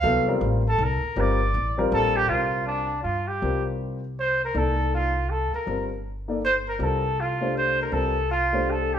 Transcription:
X:1
M:3/4
L:1/8
Q:"Swing" 1/4=160
K:Cdor
V:1 name="Trumpet"
f z2 A B2 | d3 z A G | F2 D2 F G- | G z3 c B |
A2 F2 A B- | B z3 c B | A2 F2 c B | A2 F2 A G |]
V:2 name="Grand piano"
[^F,=B,=EA] [G,C=F_B]2 z3 | [G,CFB] z2 [G,CFB]3 | [G,CFB]3 z3 | [G,CFB]3 z3 |
[B,EAd]3 z3 | [G,CFB] z2 [B,EAd] z2 | [G,CFB] z2 [A,DGc]3 | [G,CFB] z2 [A,DGc]3 |]
V:3 name="Upright bass" clef=bass
C,,2 A,,,2 C,, z | G,,,2 A,,,2 B,,,2 | C,,4 G,,2 | C,,6 |
C,,4- C,, z | G,,,6 | C,,6 | C,,6 |]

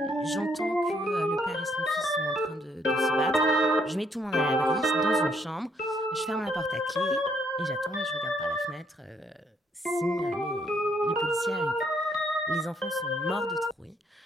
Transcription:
X:1
M:4/4
L:1/8
Q:"Swing" 1/4=122
K:Cdor
V:1 name="Tonewheel organ"
D E F G _A B c e | d A z [CGAc]2 [EAce]2 z | z [CGAc]2 [EAce]2 z2 A- | A2 c2 _d c3 |
d3 z4 z | F F G _A2 B3 | e e2 z c2 B2 |]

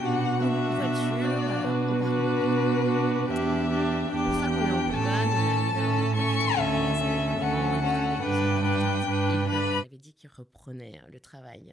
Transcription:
X:1
M:4/4
L:1/8
Q:1/4=73
K:Bm
V:1 name="Violin"
f e2 d B4 | e2 g2 a3 c' | e2 f2 g3 b |]
V:2 name="Violin"
F F2 F2 F2 F | G G G G A A A A | A A A A B B B B |]
V:3 name="Viola"
D D2 D2 D2 D | D D D D C C C C | C C C C D D D D |]
V:4 name="Cello" clef=bass
B,,2 B,,2 B,,2 B,,2 | E,,2 E,,2 A,,2 A,,2 | D,,2 D,,2 G,,2 G,,2 |]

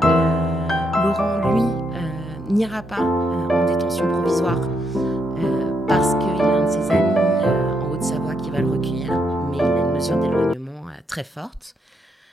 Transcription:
X:1
M:3/4
L:1/8
Q:1/4=118
K:F
V:1 name="Grand piano"
[ec'e']3 [gg'] [ec'e'] [dd'] | [cgc']4 z2 | [CFA]2 [FAd]2 [FAc] [EGB]- | [EGB]4- [EGB] z |
[DFA]2 [FAd]2 e d | [FAc]4 z2 | [CFA]2 [FAd]2 [FAc] [EGB] |]
V:2 name="Grand piano" clef=bass
[E,,E,CB]6 | [C,,E,CG]6 | F,,2 [F,C]2 [F,C]2 | C,,2 [G,CE]2 [G,CE]2 |
D,,2 [F,A,D]2 [G,,F,G,=B,]2 | C,,2 [F,A,C]2 [C,,E,G,C]2 | F,,2 [F,A,C]2 [F,A,C]2 |]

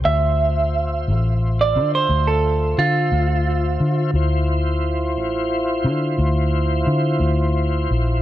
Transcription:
X:1
M:12/8
L:1/16
Q:3/8=58
K:Ddor
V:1 name="Clean electric guitar"
e8- e d2 c2 A3 F8 | z24 |]
V:2 name="Tonewheel organ"
[Fce]24 | [EFc]24 |]
V:3 name="Fingered electric bass" clef=bass
D,,6 A,,,4 D,2 D,,4 D,2 D,,4 D,2 | D,,6 A,,,4 D,2 D,,4 D,2 D,,4 _B,,,2 |]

